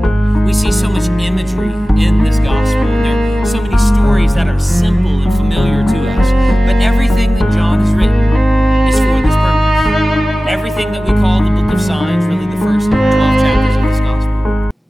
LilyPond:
<<
  \new Staff \with { instrumentName = "Cello" } { \clef bass \time 6/8 \key aes \mixolydian \tempo 4. = 65 aes4 ges8 f8 ges8 aes8 | aes8 bes8 c'8 bes4 r8 | aes4 ges8 f8 ges8 aes8 | aes8 bes8 c'8 bes4 r8 |
aes4 bes8 c'4. | ees'2~ ees'8 r8 | aes4 ges8 f8 ges8 aes8 | c'2 r4 | }
  \new Staff \with { instrumentName = "Grand piano" } { \time 6/8 \key aes \mixolydian r2. | r2. | r2. | r2. |
r2. | r2 ees''4 | r2. | r2. | }
  \new Staff \with { instrumentName = "Grand piano" } { \clef bass \time 6/8 \key aes \mixolydian aes8 ees'8 aes8 ees'4 aes8 | ees8 ees'8 aes8 ees'4 aes8 | bes8 des2 ges8 | des8 ges8 ges8 ges4 ges8 |
aes8 ees'8 aes8 ees'4 aes8 | ees8 ees'8 aes8 ees'4 aes8 | aes8 ees'8 aes8 ees'4 aes8 | c'8 ees'8 aes8 ees'4 aes8 | }
  \new Staff \with { instrumentName = "Upright bass" } { \clef bass \time 6/8 \key aes \mixolydian aes,,4 aes,,2 | aes,,4 aes,,2 | ges,,4 ges,,2 | ges,,4 ges,,2 |
aes,,4 aes,,2 | aes,,4 aes,,2 | aes,,4 aes,,2 | aes,,4 aes,,2 | }
>>